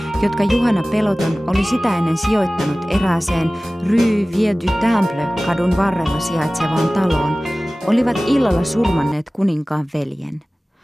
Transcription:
Already playing: A#4
0.14 D#2, kick, closed hi-hat
0.49 D#2 C5, kick, closed hi-hat
0.84 D#2, closed hi-hat
1.19 D#2, snare, closed hi-hat
1.53 F2 G#4, kick, closed hi-hat
1.88 closed hi-hat
2.23 G#4, kick, closed hi-hat
2.44 F2
2.58 F2, snare, closed hi-hat
2.92 F2 F#4, kick, closed hi-hat
3.28 F2 F4, kick, closed hi-hat
3.63 F2, closed hi-hat
3.98 F2, snare, closed hi-hat
4.33 F2, closed hi-hat
4.67 A#1 A#2 C#4 F4 A#4, kick, closed hi-hat
4.87 snare
5.02 C#4 F4 A#4, closed hi-hat
5.22 A#1
5.37 A#1 C#4 F4 A#4, snare, closed hi-hat
5.71 A#1 C#4 F4 A#4, kick, closed hi-hat
6.06 A#1 C#4 F#4 A#4 F5, kick, closed hi-hat
6.26 closed hi-hat
6.41 A#1 C#4 F4 A#4, closed hi-hat
6.60 G#4
6.76 A#1 C#4 F4 G#4, snare, closed hi-hat
7.10 D#2 D#3 C#4 D#4 F4 A#4, kick, closed hi-hat
7.20 F#4
7.45 F4, closed hi-hat
7.66 snare
7.80 F#3 C#4 D#4, closed hi-hat
8.00 D#2
8.15 D#2 C#4 D#4 F#4 G#4, snare, closed hi-hat
8.50 D#2 C#4 D#4 F#4, kick, closed hi-hat
8.85 D#2 C#4 D#4 F#4 A#4, kick, closed hi-hat
9.06 closed hi-hat

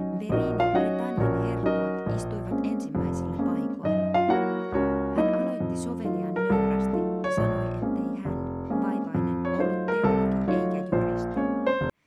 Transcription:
Already playing: F#3 C#4 D#4
0.29 A#1 D#4 F#4 A#4 D#5
0.60 F4 F5
0.73 F#3 C#4 D#4 F#4 C#5 D#5 F#5
1.17 A#1 C#4 F#4 A#4 C#5
1.62 F#3 C#4 D#4 F#4 A#4 D#5
2.06 A#1
2.51 G#3 A#3 C4 C#4
2.95 F1 F2
3.38 G#3 A#3 C4 C#4
3.83 F#2 D#4 D#5
4.14 F4 F5
4.28 F#3 A#3 E4 F#4 A#4 C#5 F#5
4.72 C#2 C#4 F#4 A#4 C#5
5.16 F#3 A#3 D#4 E4 D#5
5.60 F2
6.04 F#3 A3 D#4 F4
6.36 A#4
6.50 C2 A4
6.93 F#3 A3 D#4 F4
7.24 C#5
7.37 A#1
7.82 G#3 A#3 C4 C#4
8.25 F1
8.70 G#3 A#3 C4 C#4
9.15 F2
9.45 C#5
9.59 F#3 A3 D#4 F4 C5
9.88 A#4
10.03 C2 C3 A4
10.47 F#3 A3 D#4 F4 C#5
10.92 A#1 A#2 C5
11.35 G#3 A#3 C4 C#4 C#5
11.67 C5
11.81 F1

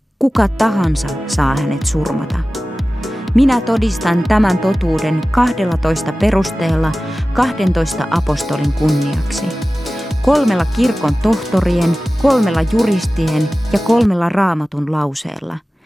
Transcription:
0.35 C#3 G#3 B3 E4 G#5 G#6, kick
0.60 B3 C#4 E4 G#4, open hi-hat
0.84 kick
1.08 B3 C#4 E4 G#4, open hi-hat
1.33 kick
1.57 B3 C#4 E4 B4, open hi-hat
1.81 kick
2.06 B3 C#4 E4 G#4, open hi-hat
2.30 B2 F#3 A3 D#4, kick
2.55 B3 D#4 F#4 A4, open hi-hat
2.79 kick
3.03 B3 D#4 F#4 A4, open hi-hat
3.28 kick
3.52 B3 D#4 F#4 B4, open hi-hat
3.77 kick
4.01 B3 D#4 F#4 A4, open hi-hat
4.25 E3 G#3, kick
4.50 B3 D#4 E4 G#4, open hi-hat
4.74 kick
4.98 B3 D#4 E4 G#4, open hi-hat
5.23 kick
5.47 B3 D#4 E4 B4, open hi-hat
5.72 kick
5.96 B3 D#4 E4 G#4, open hi-hat
6.20 A2 C#4, kick
6.45 A3 C#4 E4 G#4, open hi-hat
6.69 kick
6.94 A3 C#4 E4 G#4, open hi-hat
7.18 kick
7.42 A3 C#4 E4 A4, open hi-hat
7.67 kick
7.91 A3 C#4 E4 G#4, open hi-hat
8.16 C#3 G#3 B3 E4, kick, closed hi-hat, tambourine
8.28 closed hi-hat, tambourine
8.40 B3 C#4 E4 G#4, open hi-hat, tambourine
8.53 closed hi-hat, tambourine
8.64 kick, closed hi-hat, tambourine
8.77 closed hi-hat, tambourine
8.89 B3 C#4 E4 G#4, open hi-hat, tambourine
9.02 closed hi-hat, tambourine
9.13 kick, closed hi-hat, tambourine
9.26 closed hi-hat
9.38 B3 C#4 E4 B4, open hi-hat, tambourine
9.50 closed hi-hat, tambourine
9.62 kick, closed hi-hat, tambourine
9.74 closed hi-hat, tambourine
9.86 B3 C#4 E4 G#4, open hi-hat, tambourine
9.99 closed hi-hat, tambourine
10.11 B2 F#3 A3 D#4, kick, closed hi-hat, tambourine
10.24 closed hi-hat, tambourine
10.35 B3 D#4 F#4 A4, open hi-hat, tambourine
10.47 closed hi-hat, tambourine
10.60 kick, closed hi-hat, tambourine
10.72 closed hi-hat, tambourine
10.84 B3 D#4 F#4 A4, open hi-hat, tambourine
10.96 closed hi-hat, tambourine
11.08 kick, closed hi-hat, tambourine
11.21 closed hi-hat
11.33 B3 D#4 F#4 B4, open hi-hat, tambourine
11.45 closed hi-hat, tambourine
11.57 kick, closed hi-hat, tambourine
11.70 closed hi-hat, tambourine
11.81 B3 D#4 F#4 A4, open hi-hat, tambourine
11.94 closed hi-hat, tambourine
12.06 E3 G#3, kick, closed hi-hat, tambourine
12.19 closed hi-hat, tambourine
12.30 B3 D#4 E4 G#4, open hi-hat, tambourine
12.42 closed hi-hat, tambourine
12.54 kick, closed hi-hat, tambourine
12.67 closed hi-hat, tambourine
12.79 B3 D#4 E4 G#4, open hi-hat, tambourine
12.92 closed hi-hat, tambourine
13.03 kick, closed hi-hat, tambourine
13.16 closed hi-hat
13.27 B3 D#4 E4 B4, open hi-hat, tambourine
13.41 closed hi-hat, tambourine
13.52 kick, closed hi-hat, tambourine
13.65 closed hi-hat, tambourine
13.76 B3 D#4 E4 G#4, open hi-hat, tambourine
13.89 closed hi-hat, tambourine
14.01 A2 C#4, kick, closed hi-hat, tambourine

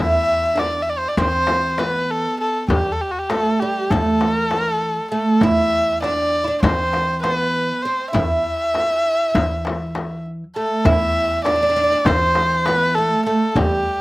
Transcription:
Already playing: E2 E4
0.01 E5
0.56 D4 D5, darbuka tek, frame drum
0.72 darbuka ka
0.82 E5
0.88 D5, darbuka ka
0.98 C5
1.08 D5
1.17 E3 C4 C5, frame drum, darbuka dum
1.47 darbuka tek, frame drum
1.78 B3 B4, darbuka tek, frame drum
2.09 A4, darbuka ka
2.40 A4, darbuka ka
2.68 E2 G3 G4, darbuka dum, frame drum
2.92 A4
3.01 G4
3.11 F#4
3.19 G4
3.30 A3 A4, darbuka tek, frame drum
3.46 darbuka ka
3.59 G3 G4, darbuka ka
3.90 E3 A3 A4, frame drum, darbuka dum
4.21 darbuka tek, frame drum
4.33 A#4
4.45 A4
4.51 darbuka tek, frame drum
4.57 A#4
4.69 A4
4.82 darbuka ka
5.11 A3 A4, darbuka ka
5.41 E2 E4 E5, frame drum, darbuka dum
6.02 D4 D5, darbuka tek, frame drum
6.18 darbuka ka
6.32 darbuka ka
6.44 D4 E4
6.63 E3 C4 C5, darbuka dum, frame drum
6.93 darbuka tek, frame drum
7.23 B3 B4, darbuka tek, frame drum
7.55 darbuka ka
7.82 C4 C5, darbuka ka
8.11 E2 E4 E5, darbuka dum, frame drum
8.74 darbuka tek, frame drum
8.91 darbuka ka
9.06 darbuka ka
9.35 E3, darbuka dum, frame drum
9.65 darbuka tek, frame drum
9.95 darbuka tek, frame drum
10.26 darbuka ka
10.56 A3 A4
10.85 E2 E4 E5, frame drum, darbuka dum
11.45 D4 D5, darbuka tek, frame drum
11.56 D4
11.63 D4
11.70 D4
11.75 D4, darbuka ka
11.84 D4
11.92 D4
12.05 E3 C4 C5, darbuka dum, frame drum
12.35 darbuka tek, frame drum
12.65 B3 B4, darbuka tek, frame drum
12.95 A3 A4, darbuka ka
13.26 A3 A4, darbuka ka
13.55 E2 G3 G4, frame drum, darbuka dum

